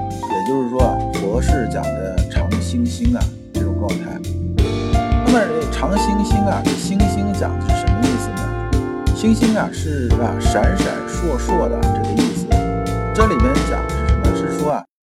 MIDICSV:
0, 0, Header, 1, 7, 480
1, 0, Start_track
1, 0, Tempo, 689655
1, 1276, Time_signature, 4, 2, 24, 8
1, 10231, End_track
2, 0, Start_track
2, 0, Title_t, "Grand piano"
2, 0, Program_c, 0, 0
2, 0, Note_on_c, 0, 79, 92
2, 157, Note_on_c, 0, 82, 72
2, 163, Note_off_c, 0, 79, 0
2, 208, Note_off_c, 0, 82, 0
2, 210, Note_on_c, 0, 81, 102
2, 552, Note_on_c, 0, 79, 91
2, 569, Note_off_c, 0, 81, 0
2, 1032, Note_on_c, 0, 77, 87
2, 1048, Note_off_c, 0, 79, 0
2, 1279, Note_on_c, 0, 76, 92
2, 1281, Note_off_c, 0, 77, 0
2, 1644, Note_on_c, 0, 74, 83
2, 1658, Note_off_c, 0, 76, 0
2, 2926, Note_off_c, 0, 74, 0
2, 3441, Note_on_c, 0, 77, 97
2, 4150, Note_on_c, 0, 81, 99
2, 4179, Note_off_c, 0, 77, 0
2, 4375, Note_off_c, 0, 81, 0
2, 4392, Note_on_c, 0, 79, 88
2, 4871, Note_on_c, 0, 77, 91
2, 4887, Note_off_c, 0, 79, 0
2, 5344, Note_off_c, 0, 77, 0
2, 5355, Note_on_c, 0, 77, 99
2, 6286, Note_off_c, 0, 77, 0
2, 7277, Note_on_c, 0, 77, 92
2, 7967, Note_off_c, 0, 77, 0
2, 7996, Note_on_c, 0, 81, 84
2, 8050, Note_off_c, 0, 81, 0
2, 8231, Note_on_c, 0, 79, 81
2, 8705, Note_on_c, 0, 77, 95
2, 8727, Note_off_c, 0, 79, 0
2, 9187, Note_on_c, 0, 85, 98
2, 9204, Note_off_c, 0, 77, 0
2, 10122, Note_off_c, 0, 85, 0
2, 10231, End_track
3, 0, Start_track
3, 0, Title_t, "Tine electric piano"
3, 0, Program_c, 1, 4
3, 0, Control_c, 1, 64, 127
3, 0, Note_on_c, 1, 57, 68
3, 0, Note_on_c, 1, 60, 69
3, 0, Note_on_c, 1, 64, 63
3, 0, Note_on_c, 1, 67, 69
3, 0, Note_on_c, 1, 72, 80
3, 84, Note_off_c, 1, 57, 0
3, 86, Note_off_c, 1, 60, 0
3, 88, Note_off_c, 1, 64, 0
3, 89, Note_off_c, 1, 67, 0
3, 91, Note_off_c, 1, 72, 0
3, 553, Note_on_c, 1, 57, 63
3, 556, Note_on_c, 1, 60, 58
3, 560, Note_on_c, 1, 64, 59
3, 564, Note_on_c, 1, 67, 57
3, 567, Note_on_c, 1, 72, 74
3, 1019, Note_off_c, 1, 57, 0
3, 1028, Note_off_c, 1, 60, 0
3, 1028, Note_on_c, 1, 57, 68
3, 1032, Note_on_c, 1, 62, 63
3, 1035, Note_off_c, 1, 72, 0
3, 1036, Note_on_c, 1, 60, 63
3, 1038, Note_off_c, 1, 64, 0
3, 1038, Note_on_c, 1, 65, 63
3, 1040, Note_off_c, 1, 67, 0
3, 1043, Note_on_c, 1, 72, 72
3, 1044, Control_c, 1, 64, 0
3, 1149, Control_c, 1, 64, 127
3, 1803, Note_off_c, 1, 57, 0
3, 1805, Note_off_c, 1, 62, 0
3, 1807, Note_off_c, 1, 60, 0
3, 1808, Note_off_c, 1, 65, 0
3, 1811, Note_off_c, 1, 72, 0
3, 2467, Note_on_c, 1, 57, 74
3, 2471, Note_on_c, 1, 62, 70
3, 2475, Note_on_c, 1, 64, 73
3, 2476, Note_on_c, 1, 65, 67
3, 2481, Note_on_c, 1, 74, 79
3, 3022, Note_off_c, 1, 57, 0
3, 3024, Note_off_c, 1, 62, 0
3, 3026, Note_off_c, 1, 64, 0
3, 3027, Note_off_c, 1, 65, 0
3, 3030, Note_off_c, 1, 74, 0
3, 3182, Note_on_c, 1, 58, 85
3, 3186, Note_on_c, 1, 62, 75
3, 3191, Note_on_c, 1, 65, 78
3, 3194, Note_on_c, 1, 67, 78
3, 3196, Note_on_c, 1, 68, 75
3, 3204, Control_c, 1, 64, 0
3, 3241, Note_on_c, 1, 69, 101
3, 3244, Note_off_c, 1, 68, 0
3, 3338, Control_c, 1, 64, 127
3, 3917, Note_off_c, 1, 58, 0
3, 3919, Note_off_c, 1, 62, 0
3, 3921, Note_off_c, 1, 65, 0
3, 3923, Note_off_c, 1, 67, 0
3, 3947, Note_off_c, 1, 69, 0
3, 4142, Note_on_c, 1, 58, 72
3, 4146, Note_on_c, 1, 62, 65
3, 4150, Note_on_c, 1, 65, 61
3, 4152, Note_on_c, 1, 67, 63
3, 4158, Note_on_c, 1, 69, 72
3, 4861, Note_off_c, 1, 62, 0
3, 4864, Note_off_c, 1, 65, 0
3, 4865, Note_on_c, 1, 60, 70
3, 4868, Note_off_c, 1, 58, 0
3, 4868, Note_off_c, 1, 67, 0
3, 4869, Note_off_c, 1, 69, 0
3, 4869, Note_on_c, 1, 62, 62
3, 4872, Note_on_c, 1, 65, 68
3, 4876, Note_on_c, 1, 67, 70
3, 4878, Note_on_c, 1, 69, 82
3, 4883, Control_c, 1, 64, 0
3, 4989, Control_c, 1, 64, 127
3, 5641, Note_off_c, 1, 60, 0
3, 5643, Note_off_c, 1, 62, 0
3, 5645, Note_off_c, 1, 65, 0
3, 5647, Note_off_c, 1, 67, 0
3, 5648, Note_off_c, 1, 69, 0
3, 6066, Note_on_c, 1, 60, 83
3, 6068, Note_on_c, 1, 62, 77
3, 6072, Note_on_c, 1, 65, 73
3, 6076, Note_on_c, 1, 67, 74
3, 6078, Note_on_c, 1, 69, 95
3, 6799, Note_off_c, 1, 60, 0
3, 6800, Note_off_c, 1, 62, 0
3, 6802, Note_off_c, 1, 65, 0
3, 6804, Note_off_c, 1, 67, 0
3, 6805, Note_off_c, 1, 69, 0
3, 7030, Note_on_c, 1, 58, 90
3, 7032, Note_on_c, 1, 62, 82
3, 7036, Note_on_c, 1, 65, 84
3, 7041, Note_on_c, 1, 67, 81
3, 7044, Control_c, 1, 64, 0
3, 7046, Note_on_c, 1, 69, 101
3, 7158, Control_c, 1, 64, 127
3, 7761, Note_off_c, 1, 58, 0
3, 7762, Note_off_c, 1, 62, 0
3, 7764, Note_off_c, 1, 65, 0
3, 7767, Note_off_c, 1, 67, 0
3, 7769, Note_off_c, 1, 69, 0
3, 7988, Note_on_c, 1, 58, 72
3, 7990, Note_on_c, 1, 62, 66
3, 7996, Note_on_c, 1, 65, 66
3, 7999, Note_on_c, 1, 67, 63
3, 8002, Note_on_c, 1, 70, 75
3, 8707, Note_off_c, 1, 67, 0
3, 8708, Note_on_c, 1, 61, 72
3, 8711, Note_off_c, 1, 58, 0
3, 8712, Note_off_c, 1, 62, 0
3, 8714, Note_off_c, 1, 70, 0
3, 8714, Note_on_c, 1, 53, 68
3, 8715, Note_off_c, 1, 65, 0
3, 8716, Note_on_c, 1, 67, 65
3, 8722, Control_c, 1, 64, 0
3, 8722, Note_on_c, 1, 70, 78
3, 8839, Control_c, 1, 64, 127
3, 9482, Note_off_c, 1, 61, 0
3, 9485, Note_off_c, 1, 53, 0
3, 9486, Note_off_c, 1, 67, 0
3, 9490, Note_off_c, 1, 70, 0
3, 9907, Note_on_c, 1, 61, 86
3, 9910, Note_on_c, 1, 64, 73
3, 9913, Note_on_c, 1, 53, 73
3, 9917, Note_on_c, 1, 67, 76
3, 9922, Note_on_c, 1, 70, 91
3, 10231, Note_off_c, 1, 53, 0
3, 10231, Note_off_c, 1, 61, 0
3, 10231, Note_off_c, 1, 64, 0
3, 10231, Note_off_c, 1, 67, 0
3, 10231, Note_off_c, 1, 70, 0
3, 10231, End_track
4, 0, Start_track
4, 0, Title_t, "Horn section"
4, 0, Program_c, 2, 61
4, 3191, Note_on_c, 2, 57, 70
4, 3192, Note_on_c, 2, 46, 68
4, 3192, Note_on_c, 2, 62, 78
4, 4605, Note_off_c, 2, 46, 0
4, 4605, Note_off_c, 2, 57, 0
4, 4605, Note_off_c, 2, 62, 0
4, 4872, Note_on_c, 2, 60, 69
4, 4872, Note_on_c, 2, 65, 78
4, 4873, Note_on_c, 2, 50, 65
4, 6765, Note_off_c, 2, 60, 0
4, 6765, Note_off_c, 2, 65, 0
4, 6766, Note_off_c, 2, 50, 0
4, 7034, Note_on_c, 2, 69, 76
4, 7036, Note_on_c, 2, 53, 67
4, 7037, Note_on_c, 2, 62, 67
4, 8446, Note_off_c, 2, 69, 0
4, 8447, Note_off_c, 2, 53, 0
4, 8447, Note_off_c, 2, 62, 0
4, 8713, Note_on_c, 2, 52, 66
4, 8713, Note_on_c, 2, 69, 82
4, 8714, Note_on_c, 2, 53, 71
4, 10231, Note_off_c, 2, 52, 0
4, 10231, Note_off_c, 2, 53, 0
4, 10231, Note_off_c, 2, 69, 0
4, 10231, End_track
5, 0, Start_track
5, 0, Title_t, "Fingered electric bass"
5, 0, Program_c, 3, 33
5, 0, Note_on_c, 3, 31, 77
5, 120, Note_off_c, 3, 31, 0
5, 556, Note_on_c, 3, 33, 82
5, 752, Note_off_c, 3, 33, 0
5, 927, Note_on_c, 3, 36, 80
5, 1017, Note_off_c, 3, 36, 0
5, 1037, Note_on_c, 3, 38, 91
5, 1428, Note_off_c, 3, 38, 0
5, 1646, Note_on_c, 3, 41, 76
5, 2037, Note_off_c, 3, 41, 0
5, 2474, Note_on_c, 3, 41, 81
5, 2670, Note_off_c, 3, 41, 0
5, 2958, Note_on_c, 3, 29, 85
5, 3152, Note_off_c, 3, 29, 0
5, 3194, Note_on_c, 3, 31, 101
5, 3390, Note_off_c, 3, 31, 0
5, 3563, Note_on_c, 3, 34, 91
5, 3654, Note_off_c, 3, 34, 0
5, 3915, Note_on_c, 3, 34, 81
5, 4306, Note_off_c, 3, 34, 0
5, 4393, Note_on_c, 3, 31, 83
5, 4589, Note_off_c, 3, 31, 0
5, 4873, Note_on_c, 3, 29, 91
5, 5069, Note_off_c, 3, 29, 0
5, 5112, Note_on_c, 3, 29, 101
5, 5309, Note_off_c, 3, 29, 0
5, 5481, Note_on_c, 3, 31, 88
5, 5768, Note_off_c, 3, 31, 0
5, 5835, Note_on_c, 3, 33, 83
5, 6030, Note_off_c, 3, 33, 0
5, 6447, Note_on_c, 3, 33, 76
5, 6536, Note_off_c, 3, 33, 0
5, 6798, Note_on_c, 3, 29, 88
5, 7035, Note_off_c, 3, 29, 0
5, 7035, Note_on_c, 3, 31, 113
5, 7230, Note_off_c, 3, 31, 0
5, 7404, Note_on_c, 3, 34, 86
5, 7494, Note_off_c, 3, 34, 0
5, 7755, Note_on_c, 3, 34, 78
5, 8237, Note_on_c, 3, 31, 89
5, 8247, Note_off_c, 3, 34, 0
5, 8431, Note_off_c, 3, 31, 0
5, 8716, Note_on_c, 3, 33, 101
5, 8910, Note_off_c, 3, 33, 0
5, 8959, Note_on_c, 3, 33, 99
5, 9152, Note_off_c, 3, 33, 0
5, 9327, Note_on_c, 3, 34, 88
5, 9611, Note_off_c, 3, 34, 0
5, 9677, Note_on_c, 3, 37, 87
5, 9871, Note_off_c, 3, 37, 0
5, 10231, End_track
6, 0, Start_track
6, 0, Title_t, "Muted fingered electric bass strokes"
6, 6315, Note_on_c, 9, 29, 46
6, 6385, Note_off_c, 9, 29, 0
6, 10157, Note_on_c, 9, 29, 44
6, 10227, Note_off_c, 9, 29, 0
6, 10231, End_track
7, 0, Start_track
7, 0, Title_t, "Drums"
7, 72, Note_on_c, 9, 62, 45
7, 74, Note_on_c, 9, 46, 51
7, 142, Note_off_c, 9, 62, 0
7, 144, Note_off_c, 9, 46, 0
7, 321, Note_on_c, 9, 42, 71
7, 390, Note_off_c, 9, 42, 0
7, 552, Note_on_c, 9, 42, 64
7, 555, Note_on_c, 9, 36, 79
7, 566, Note_on_c, 9, 62, 43
7, 566, Note_on_c, 9, 64, 60
7, 621, Note_off_c, 9, 42, 0
7, 625, Note_off_c, 9, 36, 0
7, 635, Note_off_c, 9, 62, 0
7, 635, Note_off_c, 9, 64, 0
7, 691, Note_on_c, 9, 37, 31
7, 761, Note_off_c, 9, 37, 0
7, 791, Note_on_c, 9, 42, 72
7, 794, Note_on_c, 9, 63, 67
7, 802, Note_on_c, 9, 37, 111
7, 860, Note_off_c, 9, 42, 0
7, 864, Note_off_c, 9, 63, 0
7, 872, Note_off_c, 9, 37, 0
7, 928, Note_on_c, 9, 63, 59
7, 997, Note_off_c, 9, 63, 0
7, 1035, Note_on_c, 9, 36, 96
7, 1037, Note_on_c, 9, 42, 76
7, 1104, Note_off_c, 9, 36, 0
7, 1106, Note_off_c, 9, 42, 0
7, 1163, Note_on_c, 9, 63, 46
7, 1232, Note_off_c, 9, 63, 0
7, 1276, Note_on_c, 9, 42, 69
7, 1345, Note_off_c, 9, 42, 0
7, 1513, Note_on_c, 9, 62, 40
7, 1516, Note_on_c, 9, 36, 89
7, 1520, Note_on_c, 9, 42, 72
7, 1583, Note_off_c, 9, 62, 0
7, 1585, Note_off_c, 9, 36, 0
7, 1590, Note_off_c, 9, 42, 0
7, 1644, Note_on_c, 9, 36, 77
7, 1714, Note_off_c, 9, 36, 0
7, 1749, Note_on_c, 9, 42, 63
7, 1757, Note_on_c, 9, 37, 96
7, 1758, Note_on_c, 9, 63, 74
7, 1818, Note_off_c, 9, 42, 0
7, 1826, Note_off_c, 9, 37, 0
7, 1827, Note_off_c, 9, 63, 0
7, 1988, Note_on_c, 9, 62, 44
7, 1989, Note_on_c, 9, 46, 51
7, 2058, Note_off_c, 9, 46, 0
7, 2058, Note_off_c, 9, 62, 0
7, 2123, Note_on_c, 9, 36, 80
7, 2193, Note_off_c, 9, 36, 0
7, 2232, Note_on_c, 9, 42, 71
7, 2236, Note_on_c, 9, 36, 77
7, 2302, Note_off_c, 9, 42, 0
7, 2305, Note_off_c, 9, 36, 0
7, 2468, Note_on_c, 9, 42, 67
7, 2483, Note_on_c, 9, 62, 44
7, 2483, Note_on_c, 9, 64, 62
7, 2538, Note_off_c, 9, 42, 0
7, 2553, Note_off_c, 9, 62, 0
7, 2553, Note_off_c, 9, 64, 0
7, 2707, Note_on_c, 9, 42, 72
7, 2710, Note_on_c, 9, 63, 68
7, 2718, Note_on_c, 9, 37, 101
7, 2776, Note_off_c, 9, 42, 0
7, 2779, Note_off_c, 9, 63, 0
7, 2788, Note_off_c, 9, 37, 0
7, 2843, Note_on_c, 9, 63, 57
7, 2913, Note_off_c, 9, 63, 0
7, 2952, Note_on_c, 9, 42, 78
7, 3022, Note_off_c, 9, 42, 0
7, 3078, Note_on_c, 9, 63, 43
7, 3148, Note_off_c, 9, 63, 0
7, 3188, Note_on_c, 9, 62, 28
7, 3192, Note_on_c, 9, 36, 107
7, 3192, Note_on_c, 9, 49, 86
7, 3258, Note_off_c, 9, 62, 0
7, 3261, Note_off_c, 9, 36, 0
7, 3262, Note_off_c, 9, 49, 0
7, 3425, Note_on_c, 9, 62, 42
7, 3433, Note_on_c, 9, 36, 88
7, 3437, Note_on_c, 9, 42, 73
7, 3494, Note_off_c, 9, 62, 0
7, 3502, Note_off_c, 9, 36, 0
7, 3506, Note_off_c, 9, 42, 0
7, 3562, Note_on_c, 9, 36, 83
7, 3632, Note_off_c, 9, 36, 0
7, 3667, Note_on_c, 9, 42, 68
7, 3670, Note_on_c, 9, 63, 76
7, 3675, Note_on_c, 9, 38, 108
7, 3736, Note_off_c, 9, 42, 0
7, 3740, Note_off_c, 9, 63, 0
7, 3744, Note_off_c, 9, 38, 0
7, 3902, Note_on_c, 9, 62, 46
7, 3907, Note_on_c, 9, 42, 72
7, 3972, Note_off_c, 9, 62, 0
7, 3977, Note_off_c, 9, 42, 0
7, 4153, Note_on_c, 9, 42, 70
7, 4223, Note_off_c, 9, 42, 0
7, 4387, Note_on_c, 9, 42, 70
7, 4391, Note_on_c, 9, 36, 83
7, 4400, Note_on_c, 9, 62, 42
7, 4400, Note_on_c, 9, 64, 64
7, 4457, Note_off_c, 9, 42, 0
7, 4460, Note_off_c, 9, 36, 0
7, 4469, Note_off_c, 9, 62, 0
7, 4469, Note_off_c, 9, 64, 0
7, 4528, Note_on_c, 9, 38, 32
7, 4597, Note_off_c, 9, 38, 0
7, 4627, Note_on_c, 9, 42, 74
7, 4628, Note_on_c, 9, 63, 75
7, 4639, Note_on_c, 9, 38, 116
7, 4697, Note_off_c, 9, 42, 0
7, 4697, Note_off_c, 9, 63, 0
7, 4708, Note_off_c, 9, 38, 0
7, 4760, Note_on_c, 9, 63, 63
7, 4830, Note_off_c, 9, 63, 0
7, 4871, Note_on_c, 9, 36, 98
7, 4874, Note_on_c, 9, 42, 77
7, 4877, Note_on_c, 9, 38, 36
7, 4941, Note_off_c, 9, 36, 0
7, 4944, Note_off_c, 9, 42, 0
7, 4947, Note_off_c, 9, 38, 0
7, 5110, Note_on_c, 9, 42, 66
7, 5111, Note_on_c, 9, 62, 28
7, 5179, Note_off_c, 9, 42, 0
7, 5181, Note_off_c, 9, 62, 0
7, 5348, Note_on_c, 9, 62, 39
7, 5352, Note_on_c, 9, 36, 93
7, 5355, Note_on_c, 9, 42, 73
7, 5417, Note_off_c, 9, 62, 0
7, 5421, Note_off_c, 9, 36, 0
7, 5424, Note_off_c, 9, 42, 0
7, 5481, Note_on_c, 9, 36, 89
7, 5550, Note_off_c, 9, 36, 0
7, 5586, Note_on_c, 9, 42, 70
7, 5593, Note_on_c, 9, 63, 73
7, 5594, Note_on_c, 9, 38, 101
7, 5656, Note_off_c, 9, 42, 0
7, 5663, Note_off_c, 9, 63, 0
7, 5664, Note_off_c, 9, 38, 0
7, 5823, Note_on_c, 9, 62, 46
7, 5824, Note_on_c, 9, 42, 69
7, 5892, Note_off_c, 9, 62, 0
7, 5894, Note_off_c, 9, 42, 0
7, 6074, Note_on_c, 9, 42, 68
7, 6076, Note_on_c, 9, 36, 86
7, 6144, Note_off_c, 9, 42, 0
7, 6145, Note_off_c, 9, 36, 0
7, 6309, Note_on_c, 9, 42, 68
7, 6313, Note_on_c, 9, 36, 84
7, 6321, Note_on_c, 9, 62, 47
7, 6379, Note_off_c, 9, 42, 0
7, 6382, Note_off_c, 9, 36, 0
7, 6391, Note_off_c, 9, 62, 0
7, 6549, Note_on_c, 9, 42, 76
7, 6553, Note_on_c, 9, 63, 68
7, 6561, Note_on_c, 9, 38, 109
7, 6619, Note_off_c, 9, 42, 0
7, 6622, Note_off_c, 9, 63, 0
7, 6631, Note_off_c, 9, 38, 0
7, 6685, Note_on_c, 9, 63, 57
7, 6754, Note_off_c, 9, 63, 0
7, 6795, Note_on_c, 9, 46, 54
7, 6865, Note_off_c, 9, 46, 0
7, 7032, Note_on_c, 9, 42, 69
7, 7033, Note_on_c, 9, 36, 104
7, 7102, Note_off_c, 9, 42, 0
7, 7103, Note_off_c, 9, 36, 0
7, 7271, Note_on_c, 9, 62, 38
7, 7274, Note_on_c, 9, 36, 90
7, 7277, Note_on_c, 9, 42, 71
7, 7341, Note_off_c, 9, 62, 0
7, 7344, Note_off_c, 9, 36, 0
7, 7347, Note_off_c, 9, 42, 0
7, 7404, Note_on_c, 9, 36, 85
7, 7473, Note_off_c, 9, 36, 0
7, 7508, Note_on_c, 9, 42, 70
7, 7514, Note_on_c, 9, 63, 78
7, 7516, Note_on_c, 9, 38, 102
7, 7577, Note_off_c, 9, 42, 0
7, 7584, Note_off_c, 9, 63, 0
7, 7585, Note_off_c, 9, 38, 0
7, 7747, Note_on_c, 9, 62, 46
7, 7752, Note_on_c, 9, 46, 50
7, 7817, Note_off_c, 9, 62, 0
7, 7821, Note_off_c, 9, 46, 0
7, 7997, Note_on_c, 9, 42, 71
7, 8066, Note_off_c, 9, 42, 0
7, 8231, Note_on_c, 9, 42, 67
7, 8234, Note_on_c, 9, 36, 84
7, 8242, Note_on_c, 9, 62, 46
7, 8242, Note_on_c, 9, 64, 59
7, 8301, Note_off_c, 9, 42, 0
7, 8303, Note_off_c, 9, 36, 0
7, 8312, Note_off_c, 9, 62, 0
7, 8312, Note_off_c, 9, 64, 0
7, 8373, Note_on_c, 9, 38, 33
7, 8443, Note_off_c, 9, 38, 0
7, 8471, Note_on_c, 9, 42, 72
7, 8472, Note_on_c, 9, 63, 72
7, 8483, Note_on_c, 9, 38, 118
7, 8541, Note_off_c, 9, 42, 0
7, 8542, Note_off_c, 9, 63, 0
7, 8553, Note_off_c, 9, 38, 0
7, 8605, Note_on_c, 9, 63, 64
7, 8674, Note_off_c, 9, 63, 0
7, 8714, Note_on_c, 9, 36, 108
7, 8717, Note_on_c, 9, 42, 79
7, 8720, Note_on_c, 9, 38, 36
7, 8783, Note_off_c, 9, 36, 0
7, 8786, Note_off_c, 9, 42, 0
7, 8790, Note_off_c, 9, 38, 0
7, 8954, Note_on_c, 9, 42, 69
7, 9023, Note_off_c, 9, 42, 0
7, 9192, Note_on_c, 9, 62, 41
7, 9195, Note_on_c, 9, 36, 88
7, 9198, Note_on_c, 9, 42, 73
7, 9261, Note_off_c, 9, 62, 0
7, 9264, Note_off_c, 9, 36, 0
7, 9268, Note_off_c, 9, 42, 0
7, 9324, Note_on_c, 9, 36, 85
7, 9394, Note_off_c, 9, 36, 0
7, 9429, Note_on_c, 9, 42, 73
7, 9437, Note_on_c, 9, 38, 105
7, 9437, Note_on_c, 9, 63, 84
7, 9499, Note_off_c, 9, 42, 0
7, 9507, Note_off_c, 9, 38, 0
7, 9507, Note_off_c, 9, 63, 0
7, 9669, Note_on_c, 9, 62, 48
7, 9670, Note_on_c, 9, 42, 70
7, 9739, Note_off_c, 9, 42, 0
7, 9739, Note_off_c, 9, 62, 0
7, 9805, Note_on_c, 9, 36, 95
7, 9874, Note_off_c, 9, 36, 0
7, 9915, Note_on_c, 9, 42, 78
7, 9917, Note_on_c, 9, 36, 82
7, 9984, Note_off_c, 9, 42, 0
7, 9987, Note_off_c, 9, 36, 0
7, 10152, Note_on_c, 9, 42, 66
7, 10162, Note_on_c, 9, 62, 46
7, 10222, Note_off_c, 9, 42, 0
7, 10231, Note_off_c, 9, 62, 0
7, 10231, End_track
0, 0, End_of_file